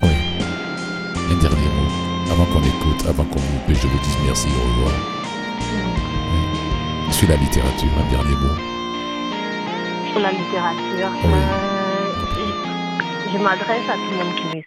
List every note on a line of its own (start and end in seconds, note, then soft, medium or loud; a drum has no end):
0.00 0.43 F2 medium
0.00 0.51 F2 medium
0.00 0.41 C3 medium
0.00 0.42 G5 medium
0.00 closed hi-hat medium
0.05 0.41 F3 medium
0.05 0.40 G#3 medium
0.05 0.38 C4 medium
0.40 1.49 F2 medium
0.40 1.50 C3 medium
0.40 1.17 F3 medium
0.40 1.16 G#3 medium
0.40 1.13 C4 medium
0.40 1.12 F5 medium
0.40 snare medium
0.40 closed hi-hat medium
0.77 closed hi-hat medium
1.14 1.46 F2 medium
1.14 1.52 F3 soft
1.14 1.53 G#3 medium
1.14 1.53 C4 medium
1.14 1.51 D5 medium
1.14 closed hi-hat medium
1.51 2.26 F2 medium
1.51 2.74 F2 medium
1.51 2.24 C3 medium
1.51 1.91 F3 medium
1.51 1.90 G#3 medium
1.51 1.87 C4 medium
1.51 kick loud
1.51 closed hi-hat medium
1.56 2.99 C5 medium
1.88 2.26 F3 medium
1.88 2.27 G#3 medium
1.88 2.27 C4 medium
1.88 closed hi-hat medium
2.25 2.63 C3 medium
2.25 2.62 F3 medium
2.25 2.61 G#3 medium
2.25 2.60 C4 medium
2.25 closed hi-hat medium
2.62 3.73 F2 medium
2.62 3.73 C3 medium
2.62 3.39 F3 medium
2.62 3.38 G#3 medium
2.62 3.36 C4 medium
2.62 snare medium
2.62 closed hi-hat medium
3.00 closed hi-hat medium
3.37 3.74 F3 medium
3.37 3.73 G#3 medium
3.37 3.72 C4 medium
3.37 closed hi-hat medium
3.73 4.96 A#1 medium
3.73 4.47 A#2 medium
3.73 4.14 F3 medium
3.73 4.12 G#3 medium
3.73 4.11 D4 loud
3.73 4.87 C5 medium
3.73 kick loud
3.73 closed hi-hat medium
4.12 4.48 F3 medium
4.12 4.49 G#3 medium
4.12 4.50 D4 medium
4.12 closed hi-hat medium
4.48 4.88 A#2 medium
4.48 4.87 F3 medium
4.48 4.86 G#3 medium
4.48 4.85 D4 medium
4.48 closed hi-hat medium
4.86 5.96 A#2 medium
4.86 5.62 F3 medium
4.86 5.60 G#3 medium
4.86 5.59 D4 medium
4.86 5.25 D5 loud
4.86 snare loud
4.86 closed hi-hat medium
5.23 5.57 A#4 medium
5.23 closed hi-hat soft
5.59 5.91 A#1 medium
5.59 5.96 G#3 medium
5.59 5.95 D4 medium
5.59 5.94 A#4 medium
5.59 closed hi-hat medium
5.63 5.97 F3 medium
5.96 7.19 D#2 medium
5.96 6.70 D#3 medium
5.96 6.35 G3 medium
5.96 6.34 A#3 medium
5.96 6.32 D#4 loud
5.96 7.78 C5 medium
5.96 kick loud
5.96 snare medium
6.16 kick soft
6.33 6.72 G3 soft
6.33 6.72 A#3 medium
6.33 6.73 D#4 medium
6.53 snare soft
6.71 7.09 D#3 medium
6.71 7.08 G3 medium
6.71 7.08 A#3 medium
6.71 7.07 D#4 medium
6.71 kick medium
7.08 8.19 D#3 medium
7.08 7.84 G3 medium
7.08 7.83 A#3 medium
7.08 7.81 D#4 medium
7.08 8.23 A#4 medium
7.08 snare medium
7.27 mid tom medium
7.64 snare medium
7.82 8.19 G3 medium
7.82 8.18 A#3 medium
7.82 8.17 D#4 medium
7.82 kick medium
8.02 floor tom medium
8.20 10.05 A#2 medium
8.20 8.58 D5 medium
8.57 9.67 F3 medium
8.57 9.34 C5 medium
8.94 10.03 D4 medium
9.31 11.17 G#3 medium
9.31 9.66 A#4 medium
9.67 10.78 F3 medium
9.67 10.19 A#4 medium
10.04 11.13 D4 medium
10.19 10.38 G#4 medium
10.39 12.26 A#2 medium
10.39 10.79 C5 medium
10.78 11.89 F3 medium
10.78 11.55 A#4 medium
11.14 12.25 D4 medium
11.52 13.74 G#3 medium
11.52 12.67 D5 loud
11.90 12.99 F3 medium
12.26 12.63 D4 medium
12.64 14.48 F2 medium
12.64 13.00 G#4 medium
13.00 14.10 D#3 medium
13.00 13.77 A#4 medium
13.38 14.47 D#4 medium
13.74 14.53 G#3 medium
13.74 14.09 C5 medium
14.12 14.53 D#3 medium
14.12 14.53 C5 medium
14.48 14.53 D#4 medium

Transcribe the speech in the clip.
oui. Un dernier mot avant qu'on écoute, avant qu'on vous, que je vous dise merci, au revoir. Oui. Sur la littérature, un dernier mot? Sur la littérature, Oui. euh, je, je m'adresse à tout le monde qui me